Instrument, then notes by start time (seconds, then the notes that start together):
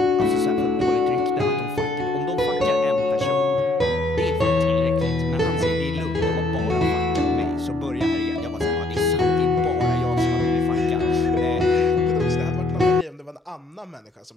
steel-string acoustic guitar
Already playing: D3 D4 F#4
0.20 A3 E4
0.58 D4
0.80 D4 F#4
1.18 D4
1.39 D3 G#4
1.78 A4
2.00 F#4
2.38 B4
2.60 A3 C#5
2.98 F#4
3.20 C#3 C#5
3.58 D3
3.80 E2 B4
4.18 A4
4.40 E3 C#5
5.01 B2 B4
5.39 A4
5.60 E3 B4
5.98 E4
6.15 G#4
6.21 E2 A4
6.59 A3
6.70 F#4
6.81 E3 E4
7.18 D4
7.41 E2
8.01 E4
8.38 D5
8.60 E2 G#4
8.97 G#4
9.19 E3 F#4
9.57 E3
9.80 B2 F#4
10.17 E4
10.40 E3
10.77 F#4
10.99 E2 F#4
11.37 B4
11.60 E3 F#4
11.97 E3
12.20 B2 G#4
12.79 E3 F#4